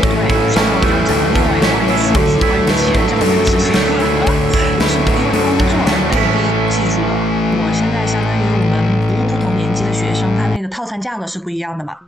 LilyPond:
<<
  \new Staff \with { instrumentName = "Clean electric guitar" } { \time 4/4 \key a \major \tempo 4 = 113 cis''4 b'4 a'4 cis''4 | cis''4 b'4 a'4 cis''4 | cis''4 b'4 a'4 cis''8 a'8~ | a'8 r2. r8 |
r1 | }
  \new Staff \with { instrumentName = "Soft synth lead" } { \time 4/4 \key a \major a'2.~ a'8 r8 | a'8 a'8 b'8 a'2~ a'8~ | a'2. r4 | r1 |
r1 | }
  \new Staff \with { instrumentName = "Clean electric guitar" } { \time 4/4 \key a \major <a, e a cis' e'>8 e'8 cis'8 a8 e8 a8 cis'8 e'8 | d8 e'8 a8 fis8 d8 fis8 a8 e'8 | d8 e'8 a8 fis8 d8 fis8 a8 <a, e a cis' e'>8~ | <a, e a cis' e'>1~ |
<a, e a cis' e'>1 | }
  \new Staff \with { instrumentName = "Distorted electric guitar" } { \time 4/4 \key a \major <a, e a cis'>8 a8 e'8 cis'8 a8 e8 cis'8 a8 | d8 a8 e'8 d'8 a8 fis8 d'8 a8 | d8 a8 e'8 d'8 a8 fis8 d'8 <a, e a>8~ | <a, e a>1~ |
<a, e a>1 | }
  \new Staff \with { instrumentName = "Fingered electric bass" } { \clef bass \time 4/4 \key a \major a,,8 a,,8 a,,8 e,8 d,4 a,,4 | d,8 d,8 d,8 a,8 fis,4 d,4 | d,8 d,8 d,8 a,8 fis,4 d,8 a,,8~ | a,,1~ |
a,,1 | }
  \new DrumStaff \with { instrumentName = "Drums" } \drummode { \time 4/4 <hho bd>8 <hho bd>8 <hho sn>8 <hho bd>8 hho8 <hho bd>8 <hho sn>8 hho8 | <hho bd>8 <hho bd>8 <hho sn>8 <hho bd>8 hho8 <hho bd>8 <hho sn>8 hho8 | <hho bd>8 <hho bd>8 <hho sn>8 <hho bd>8 hho8 <hho bd>8 <hho sn>8 <cymc bd>8 | r4 r4 r4 r4 |
r4 r4 r4 r4 | }
>>